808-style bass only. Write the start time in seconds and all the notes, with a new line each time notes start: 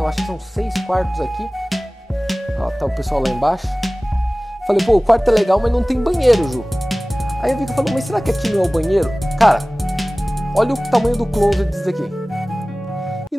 0.00 A1
0.56 A1
0.95 A1
1.04 A1
1.72 C#2
1.91 A1
2.10 A1
2.49 A1
2.58 A1
2.87 A1
3.06 D1
3.64 F#1
4.02 D1
4.89 D1
5.18 D1
5.56 D1
5.95 D1
6.14 A1
6.72 A1
7.10 A1
7.20 A1
7.87 C#2
8.06 A1
8.26 A1
8.64 A1
8.74 A1
9.03 A1
9.22 D1
9.79 F#1
10.18 D1
10.27 C#1
11.04 D1
11.33 D1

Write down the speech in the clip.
Eu acho que são seis quartos aqui. Ó, tá o pessoal lá embaixo. Falei, pô, o quarto é legal, mas não tem banheiro, Ju. Aí a Vika falou, mas será que aqui não é o banheiro? Cara, olha o tamanho do closet disso aqui. E